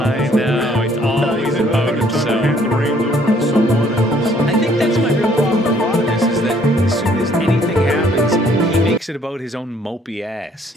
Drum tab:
SH |xxxxxxxxxxxxxxxx|xxxxxxxxxxxxxxxx|xxxxxxxxxxxxxxxx|xxxxxxxxxxxxxxxx|
CG |--o------------o|-----------o---o|--o--o---------o|-----------o---o|